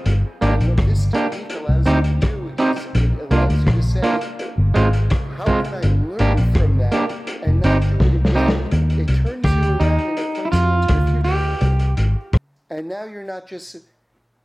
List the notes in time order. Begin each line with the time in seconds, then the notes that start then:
0.06 G1, closed hi-hat
0.41 G#1 A#3 D4 G4, closed hi-hat
0.61 A#1, closed hi-hat
0.78 G1, kick, cross-stick, closed hi-hat
1.13 A#3 D4 G4, closed hi-hat
1.32 muted clean electric guitar stroke, closed hi-hat
1.50 closed hi-hat
1.69 C2
1.86 D2 C4 D#4 G4, closed hi-hat
2.04 closed hi-hat
2.22 kick, cross-stick, closed hi-hat
2.58 C4 D#4 G4, closed hi-hat
2.76 muted clean electric guitar stroke, closed hi-hat
2.95 A#1, closed hi-hat
3.31 C2 A#3 D4 F4, closed hi-hat
3.50 D2, closed hi-hat
3.67 A#1, kick, cross-stick, closed hi-hat
4.03 A#3 D4 F4, closed hi-hat
4.21 closed hi-hat
4.39 closed hi-hat
4.58 G1
4.74 G#1 G#3 C4 F4, closed hi-hat
4.93 closed hi-hat
5.10 kick, cross-stick, closed hi-hat
5.46 G#3 C4 F4, kick, closed hi-hat
5.64 closed hi-hat
5.83 G1, closed hi-hat
6.19 G#1 A#3 D4 G4, closed hi-hat
6.37 A#1, closed hi-hat
6.55 G1, kick, cross-stick, closed hi-hat
6.92 A#3 D4 G4, closed hi-hat
7.09 muted clean electric guitar stroke, closed hi-hat
7.27 closed hi-hat
7.47 F1
7.64 G1 C4 D#4 G4, closed hi-hat
7.82 closed hi-hat
8.00 C2, kick, snare
8.25 snare
8.35 C4 D#4 G4
8.48 snare
8.54 muted clean electric guitar stroke
8.71 D#2, closed hi-hat
8.90 closed hi-hat
9.08 C2, closed hi-hat
9.26 closed hi-hat
9.44 D2 G4, kick, cross-stick, closed hi-hat
9.63 closed hi-hat
9.80 D#2 D#4, closed hi-hat
9.99 closed hi-hat
10.17 closed hi-hat
10.35 closed hi-hat
10.45 E4
10.52 F2 F4, closed hi-hat
10.88 D2, kick, cross-stick, closed hi-hat
11.07 closed hi-hat
11.24 G4, open hi-hat
11.61 C2, closed hi-hat
11.79 closed hi-hat
11.97 G#1, closed hi-hat
12.33 A#1, kick, cross-stick, closed hi-hat